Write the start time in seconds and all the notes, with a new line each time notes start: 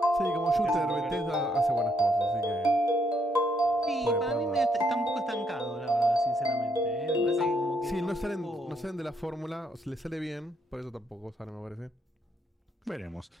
Already playing: F4
0.02 F5 C6
0.25 A4
0.46 F5
0.68 D#4 A5
0.90 C5
1.12 A4
1.34 C5 G5
1.55 F5
1.77 D#5
1.99 F5
2.21 C5
2.43 A4
2.65 D4 F5
2.88 A#4
3.12 D5
3.35 A#4 C6
3.59 F5
3.83 E5
4.06 A#4 A#5
4.31 D5
4.55 D5 F5
4.80 C4 A5
5.07 C5
5.33 A4
5.60 C5
5.88 F5
6.02 F5
6.16 E5
6.45 C4 E5
6.76 A#4
7.08 A#4 C5
7.15 F4
7.28 C5
7.41 A5